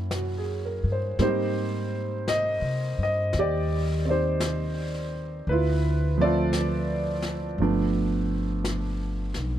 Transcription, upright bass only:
0.00 0.79 F#2 medium
0.83 1.16 G2 medium
1.19 2.58 G#2 medium
2.62 2.95 C3 medium
2.98 3.31 G2 medium
3.34 5.44 D#2 medium
5.47 7.55 D2 medium
7.58 9.32 G1 medium
9.36 9.59 B1 medium

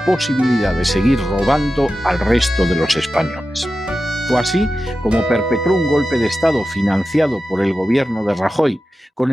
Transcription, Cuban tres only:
0.00 0.38 D4 medium
0.39 0.88 F#4 medium
0.89 1.37 B4 medium
1.39 1.87 E4 medium
1.89 2.37 G#4 medium
2.38 2.87 E5 medium
2.89 3.13 A4 medium
3.13 3.62 D4 medium
3.62 3.87 F#4 medium
3.88 4.36 D4 medium
4.37 4.86 F#4 medium
4.87 5.10 B4 medium
5.11 8.60 E4 medium
5.11 8.60 B4 medium
5.11 8.61 D#5 loud

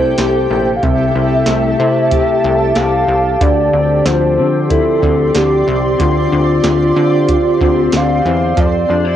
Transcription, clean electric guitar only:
0.00 0.82 C3 medium
0.00 1.47 A3 medium
0.00 0.51 E4 medium
0.00 0.17 G4 medium
0.19 2.11 G4 medium
0.51 1.15 E4 soft
0.83 3.40 C3 medium
1.16 1.79 E4 medium
1.48 3.72 A3 medium
1.80 3.44 E4 medium
2.12 2.75 G4 medium
2.76 3.47 G4 medium
3.41 5.97 D3 medium
3.73 4.37 C4 medium
4.06 7.56 F3 medium
4.38 5.02 C4 medium
4.70 6.02 E4 medium
5.02 5.66 C4 medium
5.66 6.31 C4 soft
5.99 8.57 D3 medium
6.32 6.96 C4 medium
6.96 7.61 C4 medium
7.61 8.25 C4 medium
8.25 8.92 C4 medium
8.89 9.05 D4 medium
9.05 9.15 E4 soft

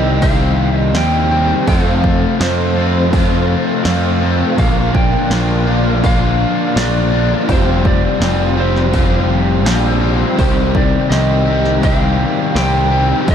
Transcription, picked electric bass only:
0.00 0.95 C2 medium
0.95 1.52 D#2 medium
1.68 2.25 F2 medium
2.40 3.54 F2 medium
3.85 4.42 F2 loud
4.58 5.15 A#1 medium
5.30 6.44 A#1 medium
6.76 7.33 A#1 medium
7.49 8.06 F1 medium
8.20 9.66 F1 medium
9.66 10.22 A#1 medium
10.39 10.95 C2 medium
11.11 12.24 C2 medium
12.55 13.12 C2 loud
13.28 13.34 F2 medium

